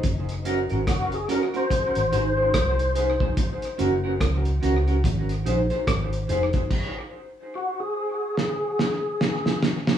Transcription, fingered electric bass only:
X:1
M:4/4
L:1/16
Q:"Swing 16ths" 1/4=72
K:Abmix
V:1 name="Fingered electric bass" clef=bass
G,,,3 A,,, G,,,2 z3 A,,, A,,,2 C,,4 | z2 G,,,2 D,,2 D,,2 A,,,2 B,,, z A,,,2 F,,, z | z16 |]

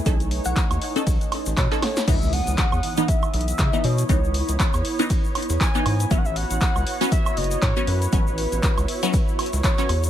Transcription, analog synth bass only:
X:1
M:4/4
L:1/16
Q:"Swing 16ths" 1/4=119
K:C#m
V:1 name="Analog synth bass" clef=bass
B,,,3 B,,, z D,, z2 B,,, z2 A,,, B,, z3 | C,,3 C,, z E,, z4 B,,, z C, z B,, z | C,,3 C,, z E,, z4 z E,, z2 G,, z | A,,,3 A,,, z C,, z4 F,,, z A,, z F,, z |
A,,,3 A,,, z C,, z4 z C,, z2 E,, z |]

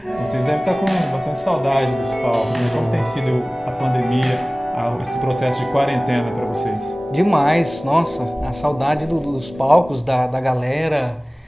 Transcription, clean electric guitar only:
X:1
M:4/4
L:1/8
Q:1/4=143
K:G
V:1 name="Clean electric guitar"
z2 F G F4 | G2 A2 z2 B A | z2 F G F4 | G2 B3 A2 G |
G6 z2 | z8 |]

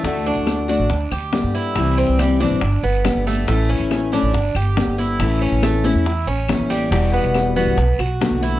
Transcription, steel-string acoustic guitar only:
X:1
M:4/4
L:1/8
Q:1/4=140
K:D
V:1 name="Steel-string acoustic guitar"
[D,A,DF]3 [A,DF] z2 [D,G,B,G]2 | [=C,E,G,=CE]3 [E,G,CE] z2 [D,G,B,G]2 | [E,A,CE]3 [A,CE] z2 [D,G,B,G]2 | [E,A,CE]3 [A,CE] z2 [E,A,CE]2 |
[B,,E,G,B,F]3 [E,G,B,F] z2 [D,A,B,F]2 |]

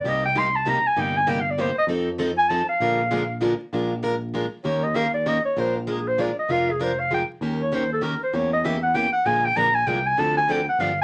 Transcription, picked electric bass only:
X:1
M:3/4
L:1/8
Q:"Swing" 1/4=195
K:Bbmix
V:1 name="Picked electric bass" clef=bass
C,,6 | G,,,6 | F,,6 | B,,,6 |
B,,,6 | E,,6 | B,,,6 | F,,,6 |
E,,6 | =E,,6 | B,,,2 B,,,2 C,,2 | D,,4 G,,,2 |]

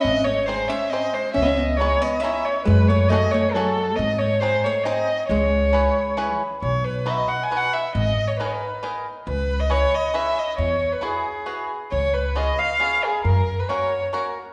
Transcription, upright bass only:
X:1
M:3/4
L:1/8
Q:"Swing" 1/4=136
K:C#m
V:1 name="Upright bass" clef=bass
G,,,4 z2 | C,,4 z2 | F,,4 z2 | G,,4 z2 |
C,,4 z2 | [K:B] B,,,4 z2 | G,,, z4 z | C,,4 z2 |
E,, z4 z | C,,4 z2 | F,, z4 z |]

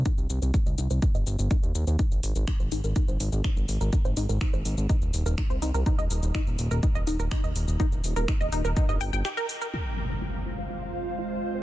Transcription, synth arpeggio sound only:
X:1
M:4/4
L:1/16
Q:1/4=124
K:Fm
V:1 name="Synth arpeggio sound"
E z2 c E e E c E e z2 E z2 c | E z2 B E c E B E c z2 E z2 B | E c E B E c z2 E z2 B E c E B | E e z2 E z2 B E e E B E e z2 |
E z2 B E e E B E e g g G B z B | F z2 c F f F c F f z2 F z2 c |]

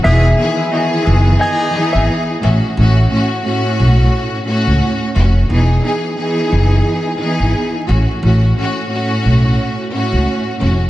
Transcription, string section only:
X:1
M:4/4
L:1/8
Q:"Swing 16ths" 1/4=88
K:E
V:1 name="String section"
[D,E,B,G] [D,E,B,G] [D,E,B,G]3 [E,B,DG]2 [A,,A,CF] | [A,,A,CF] [A,,A,CF] [A,,A,CF]3 [A,,A,CF]2 [A,,A,CF] | [E,B,DG] [E,B,DG] [E,B,DG]3 [E,B,DG]2 [A,,A,CF] | [A,,A,CF] [A,,A,CF] [A,,A,CF]3 [A,,A,CF]2 [A,,A,CF] |]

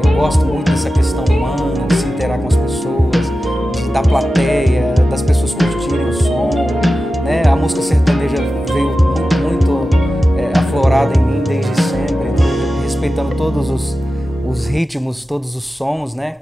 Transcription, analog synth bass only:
X:1
M:4/4
L:1/16
Q:"Swing 16ths" 1/4=97
K:Db
V:1 name="Analog synth bass" clef=bass
A,,,4 E,,2 B,,,2 A,,,2 A,,,4 C,,2 | D,,2 z D,, C,,2 B,,,2 C,,2 D,,2 B,,,2 C,,2 | D,,4 A,,,2 E,,2 D,,2 D,,4 D,,2 | E,,2 z E,, D,,2 C,,2 D,,2 E,,2 C,,2 D,,2 |
A,,,4 E,,2 B,,2 A,,2 A,,2 z A,,, B,,, C,, | D,,16 |]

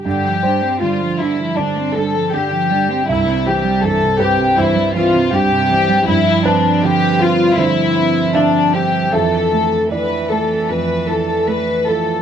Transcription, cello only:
X:1
M:4/4
L:1/16
Q:1/4=79
K:Gmix
V:1 name="Cello" clef=bass
D, F, G, C G, F, D, F, G, C G, F, D, F, G, C | G,, C, E, G, E, C, G,, C, E, G, E, C, G,, C, E, G, | F,8 F,8 | E,4 E,8- E,3 z |]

